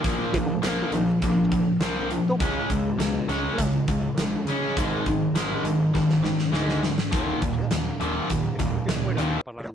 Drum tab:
HH |x-x-x-x-x-x-x-x-|x-x-x-x-x-x-x-x-|x-x-x-x---------|x-x-x-x-x-x-x-x-|
SD |----o-------o---|----o-------o---|----o---oooooooo|----o-------o---|
BD |o-o-----o-o-----|o-o-----o-o-----|o-o-----o-------|o-o-----o-o-----|